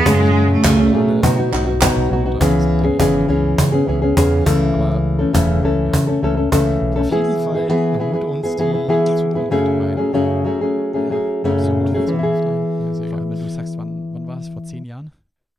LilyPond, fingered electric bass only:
\new Staff \with { instrumentName = "Fingered electric bass" } { \clef bass \time 4/4 \key e \major \tempo 4 = 102 fis,4 cis,8 a,8 b,8 b,,8. b,,16 b,,8 | cis,4 gis,,8 cis,8 cis8 cis,8 e,8 cis,8 | cis,4 e,,8 cis,8 cis8 cis,8 cis,8 b,,8 | r1 |
r1 | r1 | }